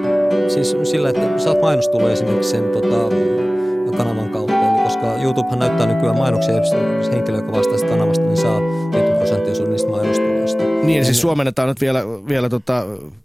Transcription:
<<
  \new Staff \with { instrumentName = "Vibraphone" } { \time 4/4 \key c \lydian \tempo 4 = 108 d''8 b'4. e''8 d''4 c''8 | b'2 r2 | g''8 fis''4 r8 e''4 \tuplet 3/2 { cis''8 e''8 d''8 } | cis''4 r8 b'2 r8 |
d''8 b'4 c''2~ c''8 | }
  \new Staff \with { instrumentName = "Nylon-string guitar" } { \time 4/4 \key c \lydian << { <g d' fis'>8 <g d' fis'>4. <g d' fis'>4 r8 <g d' fis'>8 | <g d' fis'>4 <g d' fis'>8 <g d' fis'>4. <g d' fis'>8 r8 | <cis' g' b'>8 <cis' g' b'>4. <cis' g' b'>2 | <cis' g' b'>4. <cis' g' b'>4. <cis' g' b'>4 |
<e' g' c''>8 <e' g'>4. <e' g' c''>8 r8 <e' g' c''>8 r8 | } \\ { b,2 b,2 | b,2 b,2 | a2 e2 | a2 e2 |
a2 a2 | } >> }
>>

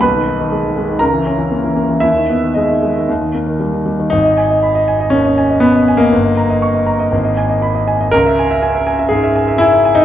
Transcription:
\new Staff \with { instrumentName = "Grand piano" } { \time 4/4 \key gis \minor \tempo 4 = 120 << { b,,16 dis16 dis'16 dis16 gis16 dis16 gis16 dis16 cis,16 e16 cis'16 e16 ais16 e16 ais16 e16 | dis,16 dis16 b16 dis16 gis16 dis16 gis16 dis16 dis,16 dis16 ais16 dis16 g16 dis16 g16 dis16 | gis,,16 dis''16 gis''16 dis''16 b''16 dis''16 gis''16 dis''16 dis,16 dis''16 gis''16 dis''16 b''16 dis''16 gis''16 dis''16 | g,,16 dis''16 ais''16 dis''16 cis'''16 dis''16 ais''16 dis''16 gis,,16 dis''16 gis''16 dis''16 b''16 dis''16 gis''16 dis''16 |
cis,16 e''16 gis''16 e''16 gis''16 e''16 gis''16 e''16 gis,16 e''16 gis''16 e''16 gis''16 e''16 gis''16 e''16 | } \\ { <b' b''>2 <ais' ais''>2 | <e' e''>4 <dis' dis''>2 r4 | dis'2 cis'4 b8. ais16~ | ais1 |
ais'2 gis'4 e'8. dis'16 | } >> }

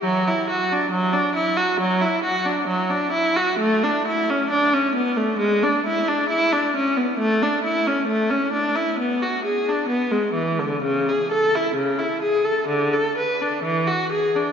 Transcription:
\new Staff \with { instrumentName = "Viola" } { \time 4/4 \key d \major \tempo 4 = 66 fis16 e'16 fis'16 d'16 fis16 d'16 e'16 fis'16 fis16 e'16 fis'16 d'16 fis16 d'16 e'16 fis'16 | \key a \major a16 d'16 e'16 cis'16 d'16 cis'16 b16 a16 gis16 d'16 e'16 d'16 e'16 d'16 cis'16 b16 | a16 d'16 e'16 cis'16 a16 cis'16 d'16 e'16 b16 fis'16 gis'16 d'16 b16 gis16 e16 d16 | cis16 gis'16 a'16 e'16 cis16 e'16 gis'16 a'16 d16 a'16 b'16 d'16 e16 fis'16 gis'16 d'16 | }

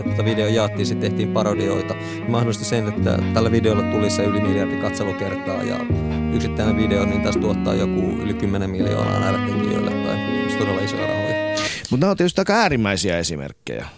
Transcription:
<<
  \new Staff \with { instrumentName = "Felt piano" } { \time 4/4 \key gis \minor \tempo 4 = 82 gis,4 b4 <e' gis'>2 | fis,4 ais4 <cis' gis'>2 | dis,4 ais4 <cis' fis'>2 | gis,4 gis4 <b gis'>2 | }
  \new Staff \with { instrumentName = "Cello" } { \time 4/4 \key gis \minor gis4 fis4 e4 gis8 gis8 | ais4 dis'4 cis'4. b8 | ais4 gis4 fis4 ais8 r8 | b4. cis'4. dis'4 | }
>>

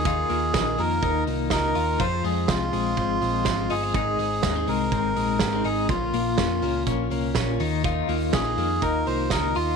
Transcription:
<<
  \new Staff \with { instrumentName = "Melodica" } { \time 4/4 \key ees \mixolydian \tempo 4 = 123 aes'4. bes'4 r8 bes'4 | c''8 aes'8 f'2~ f'8 aes'8~ | aes'4. bes'2 aes'8 | f'2 r2 |
r4 aes'4 bes'8 c''8 bes'8 f'8 | }
  \new Staff \with { instrumentName = "Clean electric guitar" } { \time 4/4 \key ees \mixolydian <ees f'>8 bes8 ees'8 bes8 ees'8 bes8 ees'8 f'8 | <f f'>8 aes8 c'8 aes8 c'8 aes8 c'8 ees'16 f'16 | <aes, ees'>8 aes8 bes16 c'16 aes8 c'8 aes8 bes16 c'16 ees'8 | <bes, f'>8 bes8 des'8 bes8 des'8 bes8 des'8 ees8 |
<ees f'>8 bes8 des'16 ees'16 bes8 ees'8 bes8 ees'8 f'8 | }
  \new Staff \with { instrumentName = "Twelve-string acoustic guitar" } { \time 4/4 \key ees \mixolydian <ees bes ees' f'>8 <bes ees' f'>8 <ees bes ees' f'>8 <bes ees' f'>8 <ees bes ees' f'>8 <bes ees' f'>8 <ees bes ees' f'>8 <bes ees' f'>8 | <f aes c' f'>8 <aes c' f'>8 <f aes c' f'>8 <aes c' f'>8 <f aes c' f'>8 <aes c' f'>8 <f aes c' f'>8 <aes c' f'>8 | <aes, ees aes c' ees'>8 <aes c'>8 <aes, ees aes c' ees'>8 <aes c' ees'>8 <ees aes c' ees'>8 <aes c' ees'>8 <aes, ees aes c' ees'>8 <aes c' ees'>8 | <bes, f bes des' f'>8 <bes des' f'>8 <bes, f bes des' f'>8 <bes des' f'>8 <f bes des' f'>8 <bes des' f'>8 <bes, f bes des' f'>8 <bes ees' f'>8 |
<ees bes ees' f'>8 <bes ees' f'>8 <ees bes ees' f'>8 <bes ees' f'>8 <ees bes ees' f'>8 <bes ees' f'>8 <ees bes ees' f'>8 <bes ees' f'>8 | }
  \new Staff \with { instrumentName = "Picked electric bass" } { \clef bass \time 4/4 \key ees \mixolydian ees,8 ees,8 bes,,8 f,8 ees,8 c,8 des,8 ees,8 | f,8 f,8 c,8 bes,,8 aes,,8 bes,,8 aes,,8 g,,8 | aes,,8 aes,,8 ees,8 c,8 aes,,8 bes,,8 aes,,8 aes,,8 | bes,,8 bes,,8 f,8 des,8 bes,,8 c,8 bes,,8 ees,8~ |
ees,8 ees,8 bes,,8 f,8 ees,8 c,8 des,8 ees,8 | }
  \new DrumStaff \with { instrumentName = "Drums" } \drummode { \time 4/4 <hh bd>8 hho8 <hh bd sn>8 hho8 <hh bd>8 hho8 <hh bd sn>8 hho8 | <hh bd>8 hho8 <hh bd sn>8 hho8 <hh bd>8 hho8 <hh bd sn>8 hho8 | <hh bd>8 hho8 <hh bd sn>8 hho8 <hh bd>8 hho8 <hh bd sn>8 hho8 | <hh bd>8 hho8 <hh bd sn>8 hho8 <hh bd>8 hho8 <hh bd sn>8 hho8 |
<hh bd>8 hho8 <hh bd sn>8 hho8 <hh bd>8 hho8 <hh bd sn>8 hho8 | }
>>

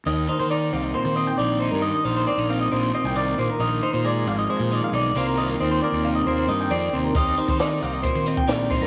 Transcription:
<<
  \new Staff \with { instrumentName = "Clean electric guitar" } { \time 4/4 \key ees \major \tempo 4 = 135 ees''8 c''16 c''16 d''8 f''16 ees''16 c''8 ees''16 g''16 d''8 c''16 bes'16 | ees''8 c''16 c''16 d''8 f''16 ees''16 c''8 ees''16 g''16 d''8 c''16 bes'16 | ees''8 c''16 c''16 d''8 f''16 ees''16 c''8 d''16 f''16 d''8 c''16 bes'16 | ees''8 c''16 c''16 d''8 f''16 ees''16 c''8 ees''16 g''16 d''8 c''16 bes'16 |
ees''8 c''16 c''16 d''8 f''16 ees''16 c''8 ees''16 g''16 d''8 c''16 bes'16 | }
  \new Staff \with { instrumentName = "Clean electric guitar" } { \clef bass \time 4/4 \key ees \major << { r4 ees'8 c'4 c'4 ees'8 | r4 c'16 ees'16 c'4 c'4 r8 | r8 ees'8 aes4 aes4 ees'8 <ees bes c' f'>8~ | <ees bes c' f'>8 c'8 bes4 bes4 c'4 |
<ees c' ees' g'>4 ees'8 c'4 c'4 ees'8 | } \\ { ees,8 ees4. bes,4 ees4 | ees,8 ees4. bes,4 ees8 bes,8 | ees4. f,4 ees4 c8 | ees4. c4 ees4 c8 |
ees,8 ees4. bes,4 ees4 | } >> }
  \new Staff \with { instrumentName = "Fingered electric bass" } { \clef bass \time 4/4 \key ees \major ees,8 r16 ees8. c,8 r16 ees8 r16 bes,,8. g,16~ | g,16 r16 bes,,8 r16 bes,,8. bes,,8 r16 c,8. bes,,16 r16 | bes,,8 r16 bes,8. aes,,8 r16 bes,8 r16 ces,8 c,8~ | c,8 ees,8 r16 ees,8. ees,8 g,8 f,8 ees,8 |
ees,8 r16 ees8. c,8 r16 ees8 r16 bes,,8. g,16 | }
  \new DrumStaff \with { instrumentName = "Drums" } \drummode { \time 4/4 r4 r4 r4 r4 | r4 r4 r4 r4 | r4 r4 r4 r4 | r4 r4 r4 r4 |
<hh bd>16 hh16 hh16 bd16 <hh sn>8 hh16 hh16 <hh bd>16 hh16 hh16 bd16 <hh sn>8 <hho bd>16 <hh sn>16 | }
>>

